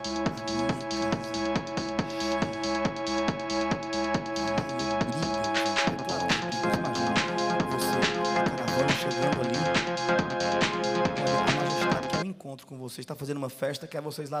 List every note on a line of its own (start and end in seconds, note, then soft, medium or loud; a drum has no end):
0.00 5.87 E4 medium
0.00 5.87 C#5 medium
0.00 12.23 G#5 medium
0.04 0.15 C#2 loud
0.04 open hi-hat loud
0.16 0.26 C#2 medium
0.16 closed hi-hat soft
0.26 kick loud
0.26 closed hi-hat medium
0.37 closed hi-hat medium
0.48 0.59 C#2 loud
0.48 open hi-hat loud
0.59 0.69 C#2 medium
0.59 closed hi-hat soft
0.69 kick loud
0.69 closed hi-hat medium
0.81 closed hi-hat soft
0.91 1.02 C#2 loud
0.91 open hi-hat loud
1.02 1.12 C#2 medium
1.02 closed hi-hat medium
1.12 kick loud
1.12 closed hi-hat medium
1.24 closed hi-hat soft
1.34 1.45 C#2 loud
1.34 open hi-hat loud
1.45 1.55 C#2 medium
1.45 closed hi-hat soft
1.56 kick loud
1.56 closed hi-hat medium
1.67 closed hi-hat soft
1.77 1.88 C#2 loud
1.77 kick medium
1.77 open hi-hat loud
1.89 1.99 C#2 medium
1.89 closed hi-hat soft
1.99 kick loud
1.99 closed hi-hat medium
2.10 closed hi-hat medium
2.20 2.31 C#2 loud
2.20 open hi-hat loud
2.32 2.42 C#2 medium
2.32 closed hi-hat medium
2.42 kick loud
2.42 closed hi-hat medium
2.53 closed hi-hat medium
2.63 2.74 C#2 loud
2.63 open hi-hat loud
2.75 2.85 C#2 medium
2.75 closed hi-hat medium
2.85 kick loud
2.85 closed hi-hat medium
2.96 closed hi-hat soft
3.07 3.18 C#2 loud
3.07 open hi-hat loud
3.18 3.28 C#2 medium
3.18 closed hi-hat medium
3.28 kick loud
3.28 closed hi-hat medium
3.40 closed hi-hat medium
3.50 3.61 C#2 loud
3.50 open hi-hat loud
3.61 3.71 C#2 medium
3.61 closed hi-hat medium
3.71 kick loud
3.71 closed hi-hat medium
3.83 closed hi-hat medium
3.93 4.04 C#2 loud
3.93 open hi-hat loud
4.04 4.14 C#2 medium
4.04 closed hi-hat soft
4.14 kick loud
4.14 closed hi-hat medium
4.26 closed hi-hat medium
4.36 4.47 C#2 loud
4.36 open hi-hat loud
4.48 4.58 C#2 medium
4.48 closed hi-hat medium
4.58 kick loud
4.58 closed hi-hat medium
4.69 closed hi-hat medium
4.79 4.90 C#2 loud
4.79 open hi-hat loud
4.91 5.01 C#2 medium
4.91 closed hi-hat medium
5.01 kick loud
5.01 closed hi-hat medium
5.12 closed hi-hat medium
5.22 5.33 C#2 loud
5.22 kick medium
5.22 open hi-hat loud
5.34 5.44 C#2 medium
5.34 closed hi-hat medium
5.44 closed hi-hat medium
5.56 clap medium
5.56 closed hi-hat medium
5.66 open hi-hat loud
5.77 clap medium
5.77 closed hi-hat medium
5.87 5.97 F2 loud
5.87 12.23 F4 medium
5.87 kick loud
5.87 closed hi-hat medium
5.99 6.02 C3 medium
5.99 closed hi-hat medium
6.09 6.20 F1 loud
6.09 6.18 F2 medium
6.09 12.23 C5 medium
6.09 open hi-hat loud
6.20 6.30 F1 medium
6.20 6.32 F2 medium
6.20 closed hi-hat medium
6.30 6.37 A#2 medium
6.30 kick loud
6.30 clap loud
6.30 closed hi-hat medium
6.42 6.50 F3 medium
6.42 closed hi-hat medium
6.52 6.63 F1 loud
6.52 open hi-hat loud
6.63 6.73 F1 medium
6.63 6.69 F3 medium
6.63 8.33 G#3 medium
6.63 8.33 F4 medium
6.63 8.33 C5 loud
6.63 closed hi-hat medium
6.74 6.83 F2 loud
6.74 kick loud
6.74 closed hi-hat medium
6.85 6.88 C3 medium
6.85 closed hi-hat medium
6.95 7.06 F1 loud
6.95 7.05 F2 medium
6.95 open hi-hat loud
7.07 7.17 F1 medium
7.07 7.18 F2 medium
7.07 closed hi-hat medium
7.17 7.23 A#2 medium
7.17 kick loud
7.17 clap loud
7.17 closed hi-hat medium
7.28 7.37 F3 medium
7.28 closed hi-hat medium
7.38 7.49 F1 loud
7.38 open hi-hat loud
7.50 7.60 F1 medium
7.50 7.55 F3 medium
7.50 closed hi-hat medium
7.60 7.69 F2 loud
7.60 kick loud
7.60 closed hi-hat medium
7.71 7.75 C3 medium
7.71 closed hi-hat medium
7.81 7.92 F1 loud
7.81 7.91 F2 medium
7.81 open hi-hat loud
7.93 8.03 F1 medium
7.93 8.04 F2 medium
7.93 closed hi-hat medium
8.03 8.09 A#2 medium
8.03 kick loud
8.03 clap loud
8.03 closed hi-hat medium
8.14 8.23 F3 medium
8.14 closed hi-hat medium
8.25 8.36 F1 loud
8.25 open hi-hat loud
8.36 8.46 F1 medium
8.36 8.42 F3 medium
8.36 8.44 G#3 medium
8.36 8.44 F4 medium
8.36 8.44 C5 loud
8.36 closed hi-hat medium
8.46 8.56 F2 loud
8.46 kick loud
8.46 closed hi-hat medium
8.58 8.61 C3 medium
8.58 closed hi-hat medium
8.68 8.79 F1 loud
8.68 8.77 F2 medium
8.68 kick medium
8.68 open hi-hat loud
8.79 8.89 F1 medium
8.79 8.91 F2 medium
8.79 closed hi-hat medium
8.89 8.96 A#2 medium
8.89 kick loud
8.89 clap loud
8.89 closed hi-hat medium
9.01 9.09 F3 medium
9.01 closed hi-hat medium
9.11 9.22 F1 loud
9.11 open hi-hat loud
9.22 9.32 F1 medium
9.22 9.28 F3 medium
9.22 closed hi-hat medium
9.32 9.42 F2 loud
9.32 kick loud
9.32 closed hi-hat medium
9.44 9.47 C3 medium
9.44 closed hi-hat medium
9.54 9.65 F1 loud
9.54 9.64 F2 medium
9.54 open hi-hat loud
9.65 9.76 F1 medium
9.65 9.77 F2 medium
9.65 closed hi-hat medium
9.76 9.82 A#2 medium
9.76 kick loud
9.76 clap loud
9.76 closed hi-hat medium
9.87 9.95 F3 medium
9.87 closed hi-hat medium
9.97 10.08 F1 loud
9.97 open hi-hat loud
10.09 10.19 F1 medium
10.09 10.14 F3 medium
10.09 11.79 G#3 medium
10.09 11.79 F4 medium
10.09 11.79 C5 loud
10.09 closed hi-hat medium
10.19 10.28 F2 loud
10.19 kick loud
10.19 closed hi-hat medium
10.30 10.34 C3 medium
10.30 closed hi-hat medium
10.40 10.51 F1 loud
10.40 10.50 F2 medium
10.40 open hi-hat loud
10.52 10.62 F1 medium
10.52 10.63 F2 medium
10.52 closed hi-hat medium
10.62 10.68 A#2 medium
10.62 kick loud
10.62 clap loud
10.62 closed hi-hat medium
10.73 10.82 F3 medium
10.73 closed hi-hat medium
10.84 10.95 F1 loud
10.84 open hi-hat loud
10.95 11.05 F1 medium
10.95 11.01 F3 medium
10.95 closed hi-hat medium
11.05 11.15 F2 loud
11.05 kick loud
11.05 closed hi-hat medium
11.16 11.20 C3 medium
11.16 clap soft
11.16 closed hi-hat medium
11.27 11.38 F1 loud
11.27 11.36 F2 medium
11.27 open hi-hat loud
11.38 11.48 F1 medium
11.38 11.50 F2 medium
11.38 closed hi-hat medium
11.48 11.55 A#2 medium
11.48 kick loud
11.48 clap loud
11.48 closed hi-hat medium
11.60 11.68 F3 medium
11.60 closed hi-hat soft
11.70 11.81 F1 loud
11.70 open hi-hat loud
11.81 11.91 F1 medium
11.81 11.87 F3 medium
11.81 11.89 G#3 medium
11.81 11.89 F4 medium
11.81 11.89 C5 loud
11.81 closed hi-hat medium
11.91 12.01 F2 loud
11.91 kick loud
11.91 closed hi-hat medium
12.03 12.06 C3 medium
12.03 closed hi-hat medium
12.13 12.23 F1 loud
12.13 12.17 F2 medium
12.13 12.22 G#3 medium
12.13 12.22 F4 medium
12.13 12.22 C5 medium
12.13 kick medium
12.13 open hi-hat loud